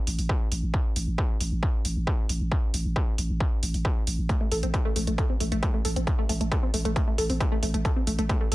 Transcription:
0.07 0.18 A1 loud
0.07 open hi-hat loud
0.19 0.29 A1 medium
0.19 open hi-hat medium
0.29 kick loud
0.51 0.62 A1 loud
0.51 open hi-hat loud
0.63 0.74 A1 medium
0.74 kick loud
0.96 1.07 A1 loud
0.96 open hi-hat loud
1.07 1.18 A1 medium
1.18 kick loud
1.40 1.51 A1 loud
1.40 open hi-hat loud
1.52 1.62 A1 medium
1.63 kick loud
1.85 1.96 A1 loud
1.85 open hi-hat loud
1.96 2.07 A1 medium
2.07 kick loud
2.29 2.40 A1 loud
2.29 open hi-hat loud
2.41 2.51 A1 medium
2.52 kick loud
2.74 2.85 A1 loud
2.74 open hi-hat loud
2.85 2.96 A1 medium
2.96 kick loud
3.18 3.29 A1 loud
3.18 open hi-hat loud
3.30 3.40 A1 medium
3.40 kick loud
3.63 3.74 A1 loud
3.63 open hi-hat loud
3.74 3.85 A1 medium
3.74 open hi-hat medium
3.85 kick loud
4.07 4.18 A1 loud
4.07 open hi-hat loud
4.18 4.29 A1 medium
4.29 4.37 A3 medium
4.29 kick loud
4.29 closed hi-hat medium
4.41 4.46 A3 medium
4.51 4.62 A1 loud
4.51 4.57 A4 medium
4.51 open hi-hat loud
4.63 4.74 A1 medium
4.63 4.66 C4 medium
4.63 closed hi-hat medium
4.74 4.77 A3 medium
4.74 kick loud
4.74 closed hi-hat medium
4.85 4.90 A3 loud
4.96 5.07 A1 loud
4.96 5.04 A3 medium
4.96 open hi-hat loud
5.07 5.18 A1 medium
5.07 5.13 A3 medium
5.07 closed hi-hat medium
5.18 5.24 A4 medium
5.18 kick loud
5.18 closed hi-hat medium
5.30 5.33 C4 medium
5.40 5.51 A1 loud
5.40 5.44 A3 medium
5.40 open hi-hat loud
5.52 5.62 A1 medium
5.52 5.57 A3 loud
5.52 closed hi-hat medium
5.63 5.71 A3 medium
5.63 kick loud
5.63 closed hi-hat medium
5.74 5.79 A3 medium
5.85 5.96 A1 loud
5.85 5.90 A4 medium
5.85 open hi-hat loud
5.96 6.07 A1 medium
5.96 5.99 C4 medium
5.96 closed hi-hat medium
6.07 6.10 A3 medium
6.07 kick loud
6.07 closed hi-hat medium
6.19 6.24 A3 loud
6.29 6.40 A1 loud
6.29 6.37 A3 medium
6.29 open hi-hat loud
6.41 6.51 A1 medium
6.41 6.46 A3 medium
6.41 closed hi-hat medium
6.52 6.57 A4 medium
6.52 kick loud
6.52 closed hi-hat medium
6.63 6.66 C4 medium
6.74 6.85 A1 loud
6.74 6.77 A3 medium
6.74 open hi-hat loud
6.85 6.96 A1 medium
6.85 6.90 A3 loud
6.85 closed hi-hat medium
6.96 7.04 A3 medium
6.96 kick loud
6.96 closed hi-hat medium
7.07 7.13 A3 medium
7.18 7.29 A1 loud
7.18 7.24 A4 medium
7.18 open hi-hat loud
7.30 7.40 A1 medium
7.30 7.33 C4 medium
7.30 open hi-hat medium
7.40 7.44 A3 medium
7.40 kick loud
7.40 closed hi-hat medium
7.52 7.57 A3 loud
7.63 7.73 A1 loud
7.63 7.71 A3 medium
7.63 open hi-hat loud
7.74 7.85 A1 medium
7.74 7.79 A3 medium
7.74 closed hi-hat medium
7.85 7.90 A4 medium
7.85 kick loud
7.85 closed hi-hat medium
7.96 7.99 C4 medium
8.07 8.18 A1 loud
8.07 8.10 A3 medium
8.07 open hi-hat loud
8.19 8.29 A1 medium
8.19 8.24 A3 loud
8.19 closed hi-hat medium
8.29 8.38 A3 medium
8.29 kick loud
8.29 closed hi-hat medium
8.41 8.46 A3 medium
8.52 8.55 A1 loud
8.52 8.55 A4 medium
8.52 open hi-hat loud

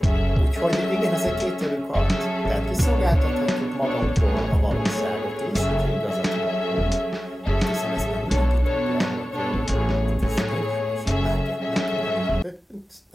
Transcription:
0.03 0.34 F#1 loud
0.03 0.52 F#3 medium
0.03 0.52 C#4 medium
0.03 0.52 G#4 medium
0.03 0.53 A4 medium
0.03 0.53 E5 loud
0.03 kick loud
0.03 closed hi-hat medium
0.36 kick loud
0.56 1.82 F#3 loud
0.56 1.82 C#4 medium
0.56 1.83 G#4 medium
0.56 1.83 A4 medium
0.56 1.83 E5 loud
0.73 snare loud
0.73 closed hi-hat medium
1.26 1.40 E1 medium
1.40 closed hi-hat medium
1.61 snare soft
1.94 2.09 F#1 medium
1.94 2.73 F#3 loud
1.94 2.73 C#4 medium
1.94 2.73 G#4 medium
1.94 2.73 A4 medium
1.94 2.74 E5 loud
2.10 snare medium
2.10 closed hi-hat medium
2.45 2.76 A1 medium
2.78 3.10 B1 loud
2.78 3.11 B2 medium
2.78 3.11 B3 medium
2.78 3.11 D4 medium
2.78 3.11 A4 medium
2.78 3.11 C#5 loud
2.78 kick loud
2.78 closed hi-hat medium
3.12 3.77 B2 loud
3.12 3.77 B3 medium
3.12 3.77 D4 medium
3.12 3.78 A4 medium
3.12 3.78 C#5 loud
3.12 kick loud
3.48 snare loud
3.48 closed hi-hat medium
3.81 4.16 B2 medium
3.81 4.16 B3 medium
3.81 4.17 D4 medium
3.81 4.17 A4 medium
3.81 4.17 C#5 loud
4.02 4.16 A1 medium
4.16 4.65 A1 loud
4.16 4.66 A2 medium
4.16 4.66 A3 medium
4.16 4.66 B3 medium
4.16 4.66 G#4 medium
4.16 4.67 C#5 loud
4.16 kick medium
4.16 closed hi-hat medium
4.37 snare soft
4.53 kick medium
4.69 4.85 A1 loud
4.69 5.48 A2 loud
4.69 5.48 A3 medium
4.69 5.49 B3 medium
4.69 5.49 G#4 medium
4.69 5.49 C#5 loud
4.85 snare loud
4.85 closed hi-hat medium
5.54 5.86 F#1 loud
5.54 6.04 F#3 loud
5.54 6.04 C#4 medium
5.54 6.04 G#4 medium
5.54 6.04 A4 medium
5.54 6.04 E5 loud
5.54 closed hi-hat medium
6.08 7.34 F#3 loud
6.08 7.34 C#4 medium
6.08 7.34 G#4 medium
6.08 7.35 A4 medium
6.08 7.35 E5 loud
6.24 snare loud
6.24 closed hi-hat medium
6.78 6.91 E1 medium
6.92 closed hi-hat medium
7.13 snare soft
7.46 7.60 F#1 medium
7.46 8.24 F#3 medium
7.46 8.25 C#4 medium
7.46 8.25 G#4 medium
7.46 8.25 A4 medium
7.46 8.25 E5 loud
7.61 snare medium
7.61 closed hi-hat medium
7.97 8.28 A1 medium
8.29 8.62 B1 loud
8.29 8.62 B2 medium
8.29 8.62 B3 medium
8.29 8.62 D4 medium
8.29 8.63 A4 medium
8.29 8.63 C#5 loud
8.29 closed hi-hat medium
8.64 9.28 B2 loud
8.64 9.29 B3 medium
8.64 9.29 D4 medium
8.64 9.29 A4 medium
8.64 9.29 C#5 loud
9.00 snare loud
9.00 closed hi-hat medium
9.33 9.68 B2 medium
9.33 9.68 B3 medium
9.33 9.69 D4 medium
9.33 9.69 A4 medium
9.33 9.69 C#5 loud
9.54 9.67 A1 medium
9.68 10.17 A1 loud
9.68 10.17 A2 loud
9.68 10.18 A3 medium
9.68 10.18 B3 medium
9.68 10.18 G#4 medium
9.68 10.18 C#5 loud
9.68 closed hi-hat medium
9.89 snare soft
10.21 10.36 A1 loud
10.21 11.00 A2 loud
10.21 11.00 A3 medium
10.21 11.00 B3 medium
10.21 11.01 G#4 loud
10.21 11.01 C#5 loud
10.37 snare medium
10.37 closed hi-hat medium
11.06 11.38 F#1 loud
11.06 11.55 F#3 loud
11.06 11.55 C#4 medium
11.06 11.56 G#4 medium
11.06 11.56 A4 medium
11.06 11.56 E5 loud
11.06 closed hi-hat medium
11.60 12.42 F#3 loud
11.60 12.42 C#4 medium
11.60 12.42 G#4 medium
11.60 12.42 A4 medium
11.60 12.42 E5 loud
11.76 snare loud
11.76 closed hi-hat medium
12.29 12.42 E1 medium

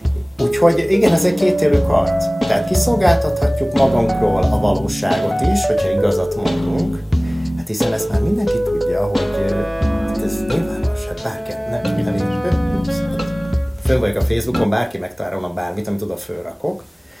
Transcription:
0.00 0.22 A1 medium
0.05 kick medium
0.05 shaker medium
0.25 muted upright bass stroke soft
0.39 1.02 C#2 loud
0.39 0.89 G#4 medium
0.39 closed hi-hat loud
0.72 shaker soft
0.94 1.42 A#4 medium
1.05 1.70 D#2 medium
1.05 1.70 F3 medium
1.05 1.70 G3 medium
1.05 1.70 D4 medium
1.05 snare loud
1.05 closed hi-hat medium
1.40 1.75 D5 medium
1.40 shaker medium
1.73 2.24 F#1 loud
1.73 2.70 E3 soft
1.73 2.71 F#3 soft
1.73 2.71 C#4 medium
1.73 2.09 C#5 medium
1.73 kick loud
1.73 closed hi-hat medium
2.07 2.77 E5 loud
2.07 shaker medium
2.27 muted upright bass stroke medium
2.41 2.91 G#1 medium
2.41 snare loud
2.41 closed hi-hat medium
2.74 3.05 C#3 soft
2.74 3.05 E3 soft
2.74 3.05 F#3 soft
2.74 3.06 D5 medium
2.74 kick medium
2.74 shaker soft
2.94 muted upright bass stroke soft
3.07 3.71 A1 loud
3.07 3.43 C#5 loud
3.07 kick loud
3.07 closed hi-hat loud
3.42 3.77 D5 loud
3.42 kick medium
3.42 shaker soft
3.75 4.40 F#1 loud
3.75 4.39 E3 medium
3.75 4.40 G3 medium
3.75 4.40 A#3 medium
3.75 4.10 C#5 loud
3.75 snare loud
3.75 closed hi-hat medium
4.09 4.73 F#5 loud
4.09 shaker medium
4.42 4.94 B1 loud
4.42 5.40 D3 medium
4.42 5.40 A3 medium
4.42 5.40 C#4 medium
4.42 kick loud
4.42 closed hi-hat medium
4.75 shaker medium
4.97 muted upright bass stroke soft
5.10 5.61 A1 medium
5.10 5.31 E5 loud
5.10 snare loud
5.10 closed hi-hat medium
5.31 5.43 F#5 loud
5.44 5.65 F#5 medium
5.44 kick medium
5.44 shaker soft
5.64 5.78 D5 medium
5.64 muted upright bass stroke medium
5.77 6.42 F#1 loud
5.77 5.98 C#5 loud
5.77 closed hi-hat medium
5.98 6.12 B4 medium
6.11 6.32 A4 medium
6.11 closed hi-hat soft
6.11 shaker soft
6.31 6.95 G#4 medium
6.45 7.09 G#1 loud
6.45 6.92 E3 medium
6.45 6.92 F#3 medium
6.45 6.93 C4 medium
6.45 snare loud
6.45 closed hi-hat medium
6.79 shaker medium
7.12 7.63 C#2 loud
7.12 7.59 E3 medium
7.12 7.60 G#3 medium
7.12 7.60 B3 medium
7.12 kick loud
7.12 closed hi-hat medium
7.45 shaker medium
7.66 muted upright bass stroke medium
7.80 8.31 A1 medium
7.80 7.90 B4 medium
7.80 snare loud
7.80 closed hi-hat medium
8.00 8.06 A4 medium
8.14 8.49 G#4 medium
8.14 kick medium
8.14 shaker medium
8.33 muted upright bass stroke medium
8.47 9.11 G#1 loud
8.47 8.68 B4 loud
8.47 closed hi-hat loud
8.67 8.81 G#4 medium
8.81 9.31 B4 loud
8.81 shaker soft
9.14 9.79 G1 loud
9.14 9.47 G#3 medium
9.14 snare loud
9.14 closed hi-hat medium
9.34 9.66 C#5 loud
9.48 10.18 E3 loud
9.48 shaker medium
9.81 10.46 F#1 medium
9.81 10.82 G#3 medium
9.81 10.82 A3 medium
9.81 10.83 C#4 medium
9.81 10.83 E4 medium
9.81 kick loud
9.81 closed hi-hat medium
10.15 10.87 F#3 medium
10.15 shaker soft
10.50 11.14 G#1 medium
10.50 cross-stick loud
10.50 closed hi-hat medium
10.83 11.13 G#3 medium
10.83 kick medium
10.83 shaker soft
11.13 11.20 G#3 medium
11.17 11.81 C#2 medium
11.17 12.19 A3 medium
11.17 closed hi-hat medium
11.51 shaker soft
11.83 12.49 D#2 medium
11.83 12.38 A#2 medium
11.83 12.37 F3 medium
11.83 12.37 G3 medium
11.83 12.38 D4 medium
11.83 cross-stick loud
11.83 closed hi-hat medium
12.18 12.82 B3 loud
12.18 shaker soft
12.50 13.16 F#1 medium
12.50 13.51 E3 medium
12.50 13.52 F#3 medium
12.50 13.52 A3 medium
12.50 13.53 C#4 medium
12.50 kick loud
12.50 closed hi-hat medium
12.84 13.05 C#4 loud
12.84 closed hi-hat soft
12.84 shaker soft
13.08 13.70 C#4 medium
13.19 13.83 G#1 medium
13.19 cross-stick loud
13.19 closed hi-hat medium
13.53 kick medium
13.53 shaker soft
13.86 14.50 A1 loud
13.86 kick medium
13.86 closed hi-hat medium
14.21 kick medium
14.21 closed hi-hat soft
14.21 shaker soft
14.53 14.67 F#1 medium
14.53 14.67 E3 medium
14.53 14.67 G3 medium
14.53 14.67 A#3 medium
14.53 14.67 C#4 medium
14.53 cross-stick loud
14.53 closed hi-hat medium

